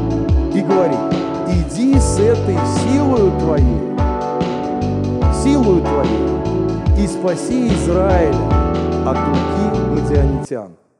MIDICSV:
0, 0, Header, 1, 6, 480
1, 0, Start_track
1, 0, Key_signature, 2, "major"
1, 0, Tempo, 821918
1, 1131, Time_signature, 4, 2, 24, 8
1, 6107, End_track
2, 0, Start_track
2, 0, Title_t, "Tine electric piano"
2, 0, Program_c, 0, 4
2, 0, Control_c, 0, 64, 127
2, 0, Note_on_c, 0, 61, 82
2, 0, Note_on_c, 0, 64, 77
2, 0, Note_on_c, 0, 66, 75
2, 0, Note_on_c, 0, 69, 91
2, 379, Note_off_c, 0, 61, 0
2, 381, Note_off_c, 0, 64, 0
2, 384, Note_off_c, 0, 66, 0
2, 388, Note_off_c, 0, 69, 0
2, 402, Note_on_c, 0, 61, 91
2, 406, Note_on_c, 0, 64, 83
2, 408, Note_on_c, 0, 66, 82
2, 411, Note_on_c, 0, 69, 102
2, 873, Note_off_c, 0, 61, 0
2, 875, Note_off_c, 0, 64, 0
2, 876, Note_off_c, 0, 66, 0
2, 878, Note_off_c, 0, 69, 0
2, 899, Control_c, 0, 64, 0
2, 994, Control_c, 0, 64, 127
2, 1124, Note_on_c, 0, 59, 86
2, 1128, Note_on_c, 0, 62, 79
2, 1132, Note_on_c, 0, 66, 74
2, 1133, Note_on_c, 0, 69, 96
2, 1467, Note_off_c, 0, 59, 0
2, 1469, Note_off_c, 0, 62, 0
2, 1471, Note_off_c, 0, 66, 0
2, 1472, Note_off_c, 0, 69, 0
2, 1489, Note_on_c, 0, 59, 85
2, 1495, Note_on_c, 0, 62, 75
2, 1500, Note_on_c, 0, 66, 77
2, 1507, Note_on_c, 0, 69, 95
2, 2298, Note_off_c, 0, 59, 0
2, 2301, Note_off_c, 0, 62, 0
2, 2304, Note_off_c, 0, 66, 0
2, 2307, Note_off_c, 0, 69, 0
2, 2321, Note_on_c, 0, 59, 95
2, 2327, Note_on_c, 0, 62, 82
2, 2332, Note_on_c, 0, 66, 83
2, 2338, Note_on_c, 0, 69, 103
2, 3020, Note_off_c, 0, 59, 0
2, 3023, Note_off_c, 0, 62, 0
2, 3025, Note_off_c, 0, 66, 0
2, 3028, Note_off_c, 0, 69, 0
2, 3044, Note_on_c, 0, 61, 84
2, 3046, Note_on_c, 0, 64, 74
2, 3050, Note_on_c, 0, 66, 77
2, 3052, Note_on_c, 0, 69, 91
2, 3059, Control_c, 0, 64, 0
2, 3161, Control_c, 0, 64, 127
2, 3387, Note_off_c, 0, 61, 0
2, 3388, Note_off_c, 0, 64, 0
2, 3390, Note_off_c, 0, 66, 0
2, 3391, Note_off_c, 0, 69, 0
2, 3411, Note_on_c, 0, 61, 82
2, 3417, Note_on_c, 0, 64, 74
2, 3421, Note_on_c, 0, 66, 79
2, 3429, Note_on_c, 0, 69, 90
2, 4219, Note_off_c, 0, 61, 0
2, 4222, Note_off_c, 0, 64, 0
2, 4224, Note_off_c, 0, 66, 0
2, 4228, Note_off_c, 0, 69, 0
2, 4723, Note_on_c, 0, 61, 88
2, 4726, Note_on_c, 0, 64, 79
2, 4727, Note_on_c, 0, 66, 78
2, 4732, Note_on_c, 0, 69, 99
2, 4941, Note_off_c, 0, 61, 0
2, 4942, Note_off_c, 0, 64, 0
2, 4943, Note_off_c, 0, 66, 0
2, 4945, Note_off_c, 0, 69, 0
2, 4963, Note_on_c, 0, 62, 82
2, 4966, Note_on_c, 0, 66, 75
2, 4969, Note_on_c, 0, 67, 79
2, 4972, Note_on_c, 0, 69, 91
2, 4977, Control_c, 0, 64, 0
2, 5072, Control_c, 0, 64, 127
2, 5307, Note_off_c, 0, 62, 0
2, 5308, Note_off_c, 0, 66, 0
2, 5310, Note_off_c, 0, 67, 0
2, 5311, Note_off_c, 0, 69, 0
2, 5330, Note_on_c, 0, 62, 84
2, 5338, Note_on_c, 0, 66, 76
2, 5343, Note_on_c, 0, 67, 78
2, 5349, Note_on_c, 0, 69, 91
2, 6107, Note_off_c, 0, 62, 0
2, 6107, Note_off_c, 0, 66, 0
2, 6107, Note_off_c, 0, 67, 0
2, 6107, Note_off_c, 0, 69, 0
2, 6107, End_track
3, 0, Start_track
3, 0, Title_t, "String machine"
3, 0, Program_c, 1, 50
3, 0, Note_on_c, 1, 50, 75
3, 0, Note_on_c, 1, 54, 68
3, 0, Note_on_c, 1, 61, 69
3, 0, Note_on_c, 1, 64, 87
3, 872, Note_off_c, 1, 54, 0
3, 872, Note_off_c, 1, 61, 0
3, 873, Note_off_c, 1, 50, 0
3, 873, Note_off_c, 1, 64, 0
3, 889, Note_on_c, 1, 50, 76
3, 889, Note_on_c, 1, 66, 87
3, 890, Note_on_c, 1, 55, 69
3, 890, Note_on_c, 1, 59, 75
3, 3028, Note_off_c, 1, 50, 0
3, 3028, Note_off_c, 1, 66, 0
3, 3029, Note_off_c, 1, 55, 0
3, 3029, Note_off_c, 1, 59, 0
3, 3047, Note_on_c, 1, 64, 85
3, 3048, Note_on_c, 1, 54, 73
3, 3049, Note_on_c, 1, 50, 81
3, 3050, Note_on_c, 1, 61, 75
3, 4950, Note_off_c, 1, 54, 0
3, 4950, Note_off_c, 1, 64, 0
3, 4951, Note_off_c, 1, 61, 0
3, 4967, Note_on_c, 1, 57, 74
3, 4970, Note_on_c, 1, 55, 70
3, 4971, Note_on_c, 1, 78, 87
3, 6107, Note_off_c, 1, 50, 0
3, 6107, Note_off_c, 1, 55, 0
3, 6107, Note_off_c, 1, 57, 0
3, 6107, Note_off_c, 1, 78, 0
3, 6107, End_track
4, 0, Start_track
4, 0, Title_t, "Fretless electric bass"
4, 0, Program_c, 2, 35
4, 0, Note_on_c, 2, 33, 75
4, 122, Note_off_c, 2, 33, 0
4, 1128, Note_on_c, 2, 31, 95
4, 1811, Note_off_c, 2, 31, 0
4, 1850, Note_on_c, 2, 38, 76
4, 2042, Note_off_c, 2, 38, 0
4, 2089, Note_on_c, 2, 38, 88
4, 2192, Note_off_c, 2, 38, 0
4, 2810, Note_on_c, 2, 31, 83
4, 3002, Note_off_c, 2, 31, 0
4, 3048, Note_on_c, 2, 38, 92
4, 3731, Note_off_c, 2, 38, 0
4, 3769, Note_on_c, 2, 33, 73
4, 3961, Note_off_c, 2, 33, 0
4, 4488, Note_on_c, 2, 38, 79
4, 4814, Note_off_c, 2, 38, 0
4, 4859, Note_on_c, 2, 33, 89
4, 4945, Note_off_c, 2, 33, 0
4, 4967, Note_on_c, 2, 40, 93
4, 5650, Note_off_c, 2, 40, 0
4, 5685, Note_on_c, 2, 35, 76
4, 5928, Note_off_c, 2, 35, 0
4, 5928, Note_on_c, 2, 38, 88
4, 6031, Note_off_c, 2, 38, 0
4, 6107, End_track
5, 0, Start_track
5, 0, Title_t, "Muted fretless electric bass strokes"
5, 4380, Note_on_c, 9, 29, 40
5, 4439, Note_off_c, 9, 29, 0
5, 6107, End_track
6, 0, Start_track
6, 0, Title_t, "Drums"
6, 61, Note_on_c, 9, 42, 55
6, 119, Note_off_c, 9, 42, 0
6, 169, Note_on_c, 9, 36, 116
6, 174, Note_on_c, 9, 42, 80
6, 227, Note_off_c, 9, 36, 0
6, 232, Note_off_c, 9, 42, 0
6, 300, Note_on_c, 9, 42, 49
6, 358, Note_off_c, 9, 42, 0
6, 411, Note_on_c, 9, 42, 88
6, 470, Note_off_c, 9, 42, 0
6, 539, Note_on_c, 9, 42, 69
6, 597, Note_off_c, 9, 42, 0
6, 649, Note_on_c, 9, 42, 86
6, 651, Note_on_c, 9, 38, 105
6, 707, Note_off_c, 9, 42, 0
6, 710, Note_off_c, 9, 38, 0
6, 784, Note_on_c, 9, 42, 58
6, 842, Note_off_c, 9, 42, 0
6, 888, Note_on_c, 9, 36, 58
6, 888, Note_on_c, 9, 42, 90
6, 946, Note_off_c, 9, 42, 0
6, 947, Note_off_c, 9, 36, 0
6, 1021, Note_on_c, 9, 42, 66
6, 1079, Note_off_c, 9, 42, 0
6, 1127, Note_on_c, 9, 42, 90
6, 1128, Note_on_c, 9, 36, 123
6, 1185, Note_off_c, 9, 42, 0
6, 1187, Note_off_c, 9, 36, 0
6, 1260, Note_on_c, 9, 38, 33
6, 1266, Note_on_c, 9, 42, 47
6, 1318, Note_off_c, 9, 38, 0
6, 1324, Note_off_c, 9, 42, 0
6, 1369, Note_on_c, 9, 42, 86
6, 1427, Note_off_c, 9, 42, 0
6, 1503, Note_on_c, 9, 42, 63
6, 1561, Note_off_c, 9, 42, 0
6, 1612, Note_on_c, 9, 42, 88
6, 1614, Note_on_c, 9, 38, 121
6, 1670, Note_off_c, 9, 42, 0
6, 1673, Note_off_c, 9, 38, 0
6, 1745, Note_on_c, 9, 42, 54
6, 1803, Note_off_c, 9, 42, 0
6, 1848, Note_on_c, 9, 42, 88
6, 1906, Note_off_c, 9, 42, 0
6, 1983, Note_on_c, 9, 42, 60
6, 2041, Note_off_c, 9, 42, 0
6, 2088, Note_on_c, 9, 36, 120
6, 2089, Note_on_c, 9, 42, 79
6, 2147, Note_off_c, 9, 36, 0
6, 2147, Note_off_c, 9, 42, 0
6, 2327, Note_on_c, 9, 42, 84
6, 2328, Note_on_c, 9, 36, 62
6, 2386, Note_off_c, 9, 42, 0
6, 2387, Note_off_c, 9, 36, 0
6, 2460, Note_on_c, 9, 42, 63
6, 2518, Note_off_c, 9, 42, 0
6, 2574, Note_on_c, 9, 38, 112
6, 2575, Note_on_c, 9, 42, 79
6, 2632, Note_off_c, 9, 38, 0
6, 2633, Note_off_c, 9, 42, 0
6, 2706, Note_on_c, 9, 42, 56
6, 2764, Note_off_c, 9, 42, 0
6, 2813, Note_on_c, 9, 42, 80
6, 2871, Note_off_c, 9, 42, 0
6, 2943, Note_on_c, 9, 42, 66
6, 3001, Note_off_c, 9, 42, 0
6, 3048, Note_on_c, 9, 36, 122
6, 3055, Note_on_c, 9, 42, 87
6, 3106, Note_off_c, 9, 36, 0
6, 3114, Note_off_c, 9, 42, 0
6, 3185, Note_on_c, 9, 42, 51
6, 3243, Note_off_c, 9, 42, 0
6, 3289, Note_on_c, 9, 42, 83
6, 3347, Note_off_c, 9, 42, 0
6, 3419, Note_on_c, 9, 42, 63
6, 3478, Note_off_c, 9, 42, 0
6, 3528, Note_on_c, 9, 38, 113
6, 3534, Note_on_c, 9, 42, 83
6, 3586, Note_off_c, 9, 38, 0
6, 3593, Note_off_c, 9, 42, 0
6, 3662, Note_on_c, 9, 42, 55
6, 3720, Note_off_c, 9, 42, 0
6, 3767, Note_on_c, 9, 42, 73
6, 3826, Note_off_c, 9, 42, 0
6, 3905, Note_on_c, 9, 42, 57
6, 3963, Note_off_c, 9, 42, 0
6, 4007, Note_on_c, 9, 42, 75
6, 4008, Note_on_c, 9, 36, 121
6, 4065, Note_off_c, 9, 42, 0
6, 4067, Note_off_c, 9, 36, 0
6, 4145, Note_on_c, 9, 42, 49
6, 4203, Note_off_c, 9, 42, 0
6, 4248, Note_on_c, 9, 42, 86
6, 4307, Note_off_c, 9, 42, 0
6, 4383, Note_on_c, 9, 42, 60
6, 4441, Note_off_c, 9, 42, 0
6, 4490, Note_on_c, 9, 42, 76
6, 4493, Note_on_c, 9, 38, 109
6, 4549, Note_off_c, 9, 42, 0
6, 4552, Note_off_c, 9, 38, 0
6, 4624, Note_on_c, 9, 42, 52
6, 4682, Note_off_c, 9, 42, 0
6, 4728, Note_on_c, 9, 36, 58
6, 4732, Note_on_c, 9, 42, 82
6, 4786, Note_off_c, 9, 36, 0
6, 4791, Note_off_c, 9, 42, 0
6, 4861, Note_on_c, 9, 42, 70
6, 4919, Note_off_c, 9, 42, 0
6, 4968, Note_on_c, 9, 36, 119
6, 4976, Note_on_c, 9, 42, 84
6, 5026, Note_off_c, 9, 36, 0
6, 5034, Note_off_c, 9, 42, 0
6, 5102, Note_on_c, 9, 38, 34
6, 5104, Note_on_c, 9, 42, 45
6, 5161, Note_off_c, 9, 38, 0
6, 5162, Note_off_c, 9, 42, 0
6, 5208, Note_on_c, 9, 42, 76
6, 5267, Note_off_c, 9, 42, 0
6, 5344, Note_on_c, 9, 42, 66
6, 5402, Note_off_c, 9, 42, 0
6, 5454, Note_on_c, 9, 42, 73
6, 5456, Note_on_c, 9, 38, 106
6, 5512, Note_off_c, 9, 42, 0
6, 5514, Note_off_c, 9, 38, 0
6, 5582, Note_on_c, 9, 42, 47
6, 5640, Note_off_c, 9, 42, 0
6, 5690, Note_on_c, 9, 42, 75
6, 5748, Note_off_c, 9, 42, 0
6, 5820, Note_on_c, 9, 42, 55
6, 5879, Note_off_c, 9, 42, 0
6, 5927, Note_on_c, 9, 36, 112
6, 5927, Note_on_c, 9, 42, 84
6, 5985, Note_off_c, 9, 36, 0
6, 5985, Note_off_c, 9, 42, 0
6, 6107, End_track
0, 0, End_of_file